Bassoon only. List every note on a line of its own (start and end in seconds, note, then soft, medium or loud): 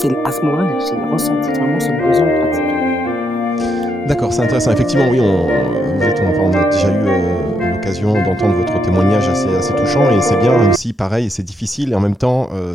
0.00 0.44 A#2 soft
0.42 0.95 A#3 soft
0.96 1.49 D2 medium
1.47 2.00 D3 medium
2.01 2.52 D#2 medium
2.53 3.05 F2 medium
3.06 3.60 A#2 medium
3.60 4.14 F2 soft
4.14 4.43 F4 medium
4.42 4.68 D#4 medium
4.69 4.95 D4 medium
4.96 5.07 C4 medium
5.22 5.50 A#3 medium
5.49 5.76 D4 medium
5.74 6.03 C4 medium
6.01 6.28 A#3 medium
6.27 6.53 D#4 medium
6.53 6.81 D4 medium
6.80 7.21 C4 medium
7.20 7.32 A#3 medium
7.33 7.86 A3 medium
8.41 8.66 F4 medium
8.67 8.79 D#4 medium
8.95 9.07 D4 medium
9.22 9.47 C4 medium
9.48 9.76 A#3 medium
9.75 10.00 D4 medium
10.00 10.12 C4 medium
10.26 10.53 A#3 medium
10.52 10.76 F4 loud